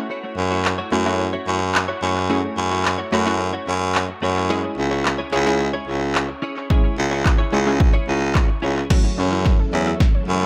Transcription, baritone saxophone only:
0.37 0.76 F#2 medium
0.92 1.31 F#2 loud
1.47 1.86 F#2 medium
2.02 2.41 F#2 medium
2.57 2.96 F#2 medium
3.12 3.51 F#2 loud
3.68 4.07 F#2 medium
4.23 4.62 F#2 medium
4.78 5.17 C#2 medium
5.33 5.72 C#2 loud
5.88 6.27 C#2 medium
6.98 7.37 C#2 medium
7.53 7.92 C#2 loud
8.08 8.47 C#2 medium
8.63 8.82 C#2 medium
9.18 9.57 F#2 medium
9.73 9.93 E2 medium
10.28 10.46 F#2 medium

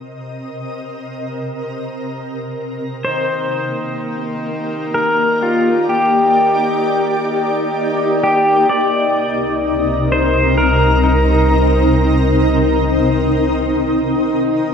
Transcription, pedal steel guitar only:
3.05 4.94 C5 medium
4.94 5.43 A#4 medium
5.43 5.91 F4 medium
5.89 8.20 G4 medium
8.24 8.72 G4 medium
8.69 10.12 D5 loud
10.12 10.60 C5 medium
10.58 11.06 A#4 medium
11.04 13.81 D#4 medium

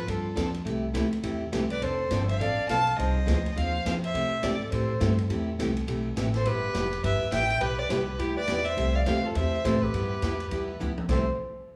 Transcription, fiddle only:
0.00 0.11 B4 medium
0.10 0.56 A4 medium
1.71 1.84 D5 medium
1.83 2.29 C5 medium
2.29 2.41 E5 medium
2.40 2.68 F5 medium
2.69 2.96 A5 loud
2.98 3.52 D#5 loud
3.52 3.59 D#5 medium
3.58 3.85 F5 medium
3.86 3.94 F5 loud
4.05 4.45 E5 loud
4.44 4.72 D5 medium
4.72 5.16 C5 medium
6.36 6.48 C5 medium
6.47 7.04 B4 loud
7.05 7.31 E5 loud
7.33 7.62 G5 loud
7.61 7.80 B4 loud
7.79 7.92 D5 loud
7.90 8.21 B4 medium
8.19 8.36 G4 medium
8.37 8.66 D5 loud
8.65 8.97 E5 loud
8.95 9.05 F5 medium
9.05 9.27 F5 medium
9.25 9.37 A4 medium
9.35 9.66 E5 medium
9.65 9.83 C5 loud
9.82 10.80 B4 medium
11.09 11.25 C5 medium

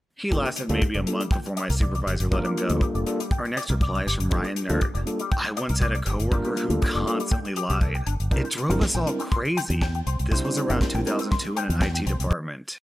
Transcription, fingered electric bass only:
0.32 0.40 G1 medium
0.70 0.78 D2 medium
0.95 1.03 F1 medium
1.70 2.00 C2 medium
2.07 2.15 G1 medium
2.20 2.28 G1 medium
2.32 2.40 G1 medium
2.70 2.78 D2 medium
2.95 3.03 F1 medium
3.70 4.00 C2 medium
4.07 4.15 G1 medium
4.20 4.28 G1 medium
4.32 4.40 G1 medium
4.70 4.78 D2 medium
4.95 5.03 F1 medium
5.70 6.00 C2 medium
6.07 6.15 G1 medium
6.20 6.27 G1 medium
6.32 6.40 G1 medium
6.70 6.78 D2 medium
6.95 7.03 F1 medium
7.70 8.00 C2 medium
8.07 8.15 G1 medium
8.20 8.28 G1 medium
8.31 8.40 C2 medium
8.70 8.78 G1 medium
8.95 9.02 A#1 medium
9.70 10.00 E2 medium
10.07 10.15 C2 medium
10.20 10.28 C2 medium
10.32 10.40 C2 medium
10.70 10.78 G1 medium
10.94 11.02 A#1 medium
11.69 12.00 E2 loud
12.06 12.15 C2 medium
12.20 12.27 C2 medium

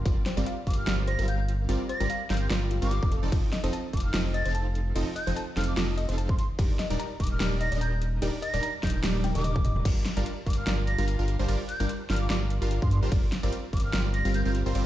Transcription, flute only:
0.67 0.76 D6 loud
0.78 0.94 F6 medium
1.08 1.25 A#6 loud
1.28 1.35 G6 medium
1.39 1.45 G6 medium
1.89 2.21 A#6 loud
2.30 2.37 G6 medium
2.41 2.47 G6 medium
2.82 3.16 D6 loud
3.93 4.02 D6 medium
4.05 4.21 F6 medium
4.35 4.51 A6 medium
5.16 5.33 G6 loud
5.57 5.66 F6 medium
5.68 5.74 D6 medium
5.77 5.84 D6 medium
6.29 6.35 C6 medium
6.38 6.45 C6 medium
7.20 7.29 D6 medium
7.31 7.47 F6 medium
7.61 7.78 A#6 loud
7.81 7.88 G6 medium
7.92 7.98 G6 medium
8.42 8.74 A#6 medium
8.83 8.90 G6 medium
8.95 9.00 G6 medium
9.35 9.85 D6 medium
10.46 10.55 D6 medium
10.58 10.74 F6 medium
10.87 11.04 A#6 loud
11.69 11.86 G6 medium
12.10 12.19 F6 medium
12.21 12.27 D6 medium
12.30 12.37 D6 medium
12.82 12.88 C6 medium
12.91 12.98 C6 medium
13.73 13.82 D6 medium
13.85 14.01 F6 medium
14.14 14.31 A#6 loud
14.34 14.42 G6 medium
14.46 14.51 G6 medium

